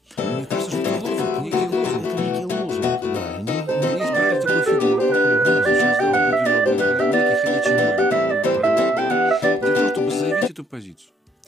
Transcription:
0.17 A2 E3 G3 C4 E4 A4
0.50 A2 E3 G3 C4 E4 A4
0.72 G3 C4 E4 A4
0.84 A2 E3 G3 C4 E4 A4
1.05 G3 C4 E4 A4
1.18 F#2 C3 E3 A3 E4 F#4
1.51 F#2 C3 E3 A3 E4 F#4
1.72 E3 A3 E4 F#4
1.84 F#2 C3 E3 A3 E4 F#4
2.04 E3 A3 E4 F#4
2.17 B2 E3 A3 E4 F#4
2.49 B2 E3 A3 E4 F#4
2.69 A3 E4 F#4
2.82 B2 E3 A3 E4 F#4
3.02 A3 E4 F#4
3.14 F3 C4 D#4 A4
3.47 F3 C4 D#4 A4
3.68 C4 D#4 A4 C5
3.82 F3 C4 D#4 A4
4.00 D#4 A4 D#5
4.04 C4
4.13 E3 B3 D4 G4 D5
4.32 C5
4.45 E3 B3 D4 G4 B4
4.66 B3 D4 G4 A4
4.79 E3 B3 D4 G4
4.99 B3 D4 G4 C5
5.12 E3 B3 D4 G4 B4
5.45 E3 B3 D4 G4
5.65 B3 D4 G4 D5
5.79 E3 B3 D4 G4
6.00 B3 D4 G4 G5
6.13 E3 B3 D4 G4 F#5
6.32 E5
6.45 E3 B3 D4 G4 D5
6.66 B3 D4 G4 C5
6.78 E3 B3 D4 G4 B4
6.99 B3 D4 G4 E5
7.12 E3 B3 D4 G4 D5
7.46 E3 B3 D4 G4
7.65 B3 D4 G4 D5
7.78 E3 B3 D4 G4
7.98 B3 D4 G4 F#5
8.10 A2 E3 G3 C4 E4 A4 E5
8.31 D5
8.43 A2 E3 G3 C4 E4 A4 C5
8.63 G3 C4 E4 A4 E5
8.77 A2 E3 G3 C4 E4 A4
8.97 G3 C4 E4 A4 G5
9.10 E3 B3 D4 G4 F#5
9.30 E5
9.42 E3 B3 D4 G4 D5
9.62 B3 D4 G4 B4
9.75 E3 B3 D4 G4
9.96 B3 D4 G4
10.10 E3 B3 D4 G4
10.31 D5
10.41 E3 B3 D4 G4 C5

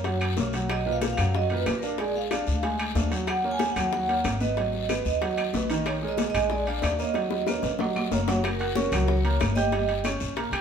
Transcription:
Already playing: F#2 C#5
0.04 F#3 F#4 F#5, high bongo, high conga, high timbale, long guiro
0.21 high conga, high timbale, claves
0.37 B1 A#3 A#4 C#5, high bongo, low bongo, high conga, low timbale, short guiro
0.53 F#3 F#4 F#5, high bongo, high timbale, short guiro
0.69 D#5, high bongo, high conga, high timbale, long guiro, claves
0.85 A#2 A#4 B4, high bongo, high conga
0.92 F5
1.01 high bongo, high conga, high timbale, low timbale, short guiro
1.13 F5
1.17 F#2 F#3 F#4 F#5, high bongo, high conga, high timbale, short guiro, claves
1.34 F#3 F#4 D#5 F#5, high bongo, high conga, long guiro
1.50 A#2 A#4 B4, high conga, high timbale
1.57 B4
1.66 A#1, high bongo, low bongo, high conga, high timbale, low timbale, short guiro, claves
1.79 A#4, short guiro
1.83 D4 D5 F5, high bongo
1.98 G#3 G#4 D5 G#5, high bongo, high conga, high timbale, long guiro
2.15 F5, high bongo, high conga
2.31 D4 D5 F5, high bongo, high conga, high timbale, low timbale, short guiro, claves
2.47 D2, high bongo, high conga, short guiro
2.63 G#3 G#4 G#5, high bongo, high conga, high timbale, long guiro
2.79 high conga, high timbale, claves
2.95 D#2 D4 D5 F5, high bongo, low bongo, high conga, low timbale, short guiro
3.11 F#3 F#4 F#5, high bongo, high timbale, short guiro
3.27 F#5, high bongo, high conga, high timbale, long guiro, claves
3.44 A#3 A#4 C#5, high bongo, high conga
3.51 G#5
3.59 high bongo, high conga, high timbale, low timbale, short guiro
3.72 F#5
3.76 D#2 F#3 F#4 F#5, high bongo, high conga, high timbale, short guiro, claves
3.92 F#3 F#4 F#5, high bongo, high conga, long guiro
4.08 A#3 A#4 C#5, high conga, high timbale
4.24 G#1, high bongo, low bongo, high conga, high timbale, low timbale, short guiro, claves
4.40 B3 B4 D#5, high bongo, high conga, short guiro
4.57 F#3 F#4 F#5, high bongo, high conga, high timbale, long guiro
4.73 high bongo, high conga
4.89 B3 B4 D#5, high bongo, high conga, high timbale, low timbale, short guiro, claves
5.05 D#2 D#5, high bongo, high conga, short guiro
5.21 F#3 F#4 F#5, high bongo, high conga, high timbale, long guiro
5.37 high conga, high timbale, claves
5.53 A#1 B3 B4 D#5, high bongo, low bongo, high conga, low timbale, short guiro
5.70 D#3 D#4 D#5, high bongo, high timbale, short guiro
5.86 C#5, high bongo, high timbale, long guiro, claves
6.02 G#3 G#4 A#4, high bongo, high conga
6.08 D#5
6.18 high bongo, high conga, high timbale, low timbale, short guiro
6.30 D#5
6.34 A#1 G#3 G#4 G#5, high bongo, high timbale, short guiro, claves
6.50 G#3 G#4 D5 G#5, high bongo, high conga, long guiro
6.67 D4 D5 F5, high conga, high timbale
6.82 D#2, high bongo, low bongo, high conga, high timbale, low timbale, short guiro, claves
6.99 A#3 A#4 C#5 D#5, high bongo, short guiro
7.14 F#3 F#4 F#5, high bongo, high conga, high timbale, long guiro
7.31 high bongo, high conga
7.47 A#3 A#4 C#5, high bongo, high conga, high timbale, short guiro, claves
7.63 A#1, low bongo, high conga, high timbale, short guiro
7.79 F#3 F#4 F#5, low bongo, high conga, low timbale, long guiro
7.96 high conga, low timbale, claves
8.11 F#1 A#3 A#4 C#5, low bongo, high conga, low timbale, short guiro
8.28 F#3 F#4 F#5, low bongo, high conga, low timbale, short guiro
8.44 A#4, high bongo, high conga, high timbale, long guiro, claves
8.59 F#4 A#4 F#5 F#6, high conga, high timbale
8.75 C#4 C#5 C#6, high bongo, high conga, short guiro
8.92 C#2 F#3 F#4 F#5, high conga, low conga, high timbale, short guiro, claves
9.07 C#5, high bongo, high conga, long guiro
9.24 A#3 A#4 A#5, high conga, high timbale
9.40 G1, high bongo, low bongo, high conga, high timbale, low timbale, short guiro, claves
9.55 G4 D#5 G5 G6, high conga, short guiro
9.72 G3 G4 G5, high bongo, high conga, high timbale, long guiro
9.88 high conga, high timbale
10.04 C#4 C#5 C#6, high bongo, high conga, high timbale, short guiro, claves
10.20 A#1, high bongo, high conga, short guiro
10.36 A#3 A#4 A#5, high bongo, high conga, high timbale, long guiro
10.52 A#1 G4 G5 G6, high bongo, high conga, high timbale, claves

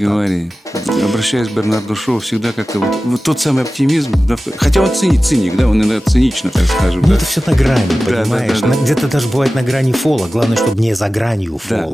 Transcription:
0.27 tambourine
0.51 open hi-hat, tambourine
0.65 snare
0.74 snare, tambourine
0.89 A3 C4 E4 B4, closed hi-hat
0.99 open hi-hat, tambourine
1.24 tambourine
1.47 open hi-hat, tambourine
1.61 snare
1.72 snare, tambourine
1.96 open hi-hat
2.20 tambourine
2.34 closed hi-hat
2.44 snare, open hi-hat, tambourine
2.58 snare
2.68 snare, tambourine
2.82 A3 C4 E4 B4, snare
2.92 open hi-hat, tambourine
3.16 tambourine
3.41 open hi-hat, tambourine
3.55 snare
3.64 snare, tambourine
3.89 open hi-hat, tambourine
4.03 snare
4.13 kick, tambourine
4.37 open hi-hat, tambourine
4.51 snare
4.62 kick, snare, tambourine
4.76 A3 C4 E4 B4, closed hi-hat
4.86 open hi-hat, tambourine
5.10 kick, tambourine
5.34 open hi-hat, tambourine
5.48 snare
5.58 kick, snare, tambourine
5.83 open hi-hat
6.07 kick, tambourine
6.21 closed hi-hat
6.31 snare, open hi-hat, tambourine
6.45 snare
6.55 kick, snare, tambourine
6.69 A3 C4 E4 B4, snare
6.80 kick, open hi-hat, tambourine
7.04 kick, snare, tambourine
7.11 snare, tambourine
7.17 snare, tambourine
7.22 snare, tambourine
7.28 open hi-hat, tambourine
7.41 snare
7.52 kick, snare, tambourine
7.66 snare
7.76 snare, open hi-hat
7.90 snare
8.00 kick, snare, closed hi-hat, shaker
8.14 shaker
8.25 open hi-hat, shaker
8.38 closed hi-hat, shaker
8.49 kick, snare, closed hi-hat, shaker
8.63 A3 C4 E4 B4, shaker
8.73 open hi-hat, shaker
8.87 closed hi-hat, shaker
8.97 kick, snare, closed hi-hat, shaker
9.11 closed hi-hat, shaker
9.21 open hi-hat, shaker
9.35 closed hi-hat, shaker
9.46 kick, snare, closed hi-hat, shaker
9.59 closed hi-hat, shaker
9.70 open hi-hat, shaker
9.84 closed hi-hat, shaker
9.94 kick, snare, closed hi-hat, shaker
10.08 shaker
10.18 open hi-hat, shaker
10.32 closed hi-hat, shaker
10.42 kick, snare, closed hi-hat, shaker
10.56 A3 C4 E4 B4, shaker
10.67 kick, open hi-hat, shaker

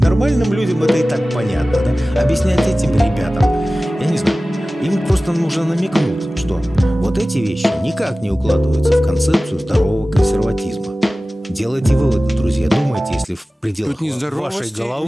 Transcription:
0.00 B1 B2 D3 A3 F#4, kick
0.04 D4 A4, shaker
0.28 shaker
0.44 closed hi-hat, shaker
0.69 shaker
0.83 A#4
0.88 B4, snare, shaker
1.15 shaker
1.31 closed hi-hat, shaker
1.54 C2
1.73 C5, shaker
1.98 shaker
2.16 D5, closed hi-hat, shaker
2.39 D2, shaker
2.56 A#1 A#2 C#3 G#3 A#3 C4 C#4 D#5, snare, shaker
2.60 C5
2.66 C#4
2.83 shaker
2.98 F1 F5, kick, closed hi-hat, shaker
3.36 E3 D4
3.40 E1 D3 F#3 E4 F#4 F#5, kick, shaker
3.44 G#4
3.66 shaker
3.82 closed hi-hat, shaker
4.08 shaker
4.26 snare, shaker
4.53 shaker
4.69 closed hi-hat, shaker
4.92 shaker
5.10 kick, shaker
5.35 shaker
5.53 closed hi-hat, shaker
5.78 shaker
5.93 E3 D4 F#4, snare, shaker
5.97 B4
6.20 shaker
6.37 A#1, closed hi-hat, shaker
6.63 shaker
6.74 A2 F#3, kick
6.79 A1 C4, shaker
6.83 B4
7.04 shaker
7.20 closed hi-hat, shaker
7.45 shaker
7.64 E5, snare, shaker
7.91 shaker
8.06 closed hi-hat, shaker
8.30 C2
8.45 D2 D3 C4
8.49 E4 F#4 C5, shaker
8.53 A4
8.73 shaker
8.85 A#4
8.92 B4, closed hi-hat, shaker
9.14 D2, shaker
9.33 snare, shaker
9.59 shaker
9.74 G#1 A4, kick, closed hi-hat, shaker
10.13 G1 G3 D4, kick
10.18 G4 B4 F#5, shaker
10.42 shaker
10.58 closed hi-hat, shaker
10.83 shaker
11.02 snare, shaker
11.29 shaker
11.45 closed hi-hat, shaker
11.82 C3 A3
11.86 C2 E4 C5, kick, shaker
12.12 shaker
12.30 closed hi-hat, shaker
12.54 shaker
12.71 D5 G5, snare, shaker
12.95 E5 A5, shaker
13.12 A#1, closed hi-hat, shaker

